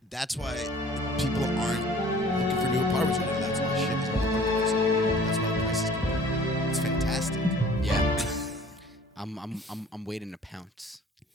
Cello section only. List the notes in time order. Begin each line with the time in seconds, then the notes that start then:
0.40 D3
1.34 F3
1.97 G3
2.27 F#3
3.23 C#3
4.16 A3
5.10 E3
6.04 E3
7.92 D4